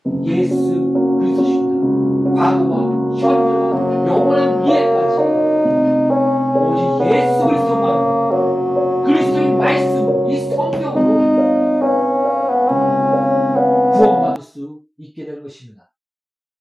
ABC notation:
X:1
M:4/4
L:1/16
Q:1/4=68
K:F#
V:1 name="Grand piano"
F,,,2 [CF]2 [A,CF]2 [CF]2 C,,2 [CF]2 [A,CF]2 [CF]2 | F,,,2 [Ac]2 [FAc]2 [Ac]2 E,,,2 c2 [Gc]2 c2 | F,,,2 c2 [Ac]2 c2 C,,2 c2 [Ac]2 c2 | G,,,2 [ce]2 [Bce]2 [ce]2 C,,2 [ce]2 [Bce]2 [ce]2 |]
V:2 name="Bassoon"
z12 z2 A,2 | F,4 A,2 D4 C4 B,2 | A,4 F,8- F,2 z2 | D4 C3 B, C4 B,4 |]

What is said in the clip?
예수 그리스도십니다. 과거와 현재와 영원한 미래까지 오직 예수 그리스도만은 그리스도의 말씀으로 이 성경으로 구원받을 수 있게 되는 것입니다.